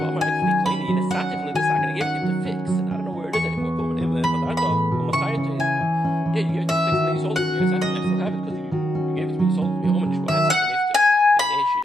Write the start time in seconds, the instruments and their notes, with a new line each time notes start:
Already playing: steel-string acoustic guitar D#3 F#4, mandolin F#5
0.00 steel-string acoustic guitar C#4
0.21 steel-string acoustic guitar D#4, mandolin G#5
0.42 steel-string acoustic guitar F#3
0.66 steel-string acoustic guitar C#4, mandolin B5
0.88 steel-string acoustic guitar F#3
1.10 steel-string acoustic guitar C#4, mandolin F#5
1.33 steel-string acoustic guitar D#4
1.54 steel-string acoustic guitar D#3 F#4, mandolin G#5
1.78 steel-string acoustic guitar C#4
2.01 steel-string acoustic guitar D#4, mandolin F#5
2.22 steel-string acoustic guitar F#3
2.45 steel-string acoustic guitar C#4
2.67 steel-string acoustic guitar F#3
2.91 steel-string acoustic guitar C#4
3.13 steel-string acoustic guitar D#4
3.33 steel-string acoustic guitar E2 G#4, mandolin C#6
3.57 steel-string acoustic guitar B3
3.79 steel-string acoustic guitar G#4
4.00 steel-string acoustic guitar E3
4.24 steel-string acoustic guitar B3, mandolin B5
4.45 steel-string acoustic guitar E3
4.57 mandolin B5
4.68 steel-string acoustic guitar A2
4.91 steel-string acoustic guitar B2
5.13 steel-string acoustic guitar C#3 E4, mandolin C#6
5.37 steel-string acoustic guitar C#4
5.59 steel-string acoustic guitar E4, mandolin G#5
5.81 steel-string acoustic guitar E3
6.04 steel-string acoustic guitar C#4
6.26 steel-string acoustic guitar E3
6.49 steel-string acoustic guitar C#4
6.69 steel-string acoustic guitar E4, mandolin E5
6.92 steel-string acoustic guitar D#3 F#4
7.15 steel-string acoustic guitar C#4
7.36 steel-string acoustic guitar F#4, mandolin F#5
7.60 steel-string acoustic guitar F#3
7.82 steel-string acoustic guitar C#4, mandolin D#5
8.04 steel-string acoustic guitar F#3
8.27 steel-string acoustic guitar C#4
8.50 steel-string acoustic guitar F#4
8.71 steel-string acoustic guitar D#3 F#4
8.95 steel-string acoustic guitar C#4
9.17 steel-string acoustic guitar D#4
9.39 steel-string acoustic guitar F#3
9.62 steel-string acoustic guitar C#4
9.84 steel-string acoustic guitar F#3
10.06 steel-string acoustic guitar C#3
10.28 steel-string acoustic guitar D#3, mandolin E5
10.50 mandolin F#5
10.94 mandolin G#5
11.39 mandolin B5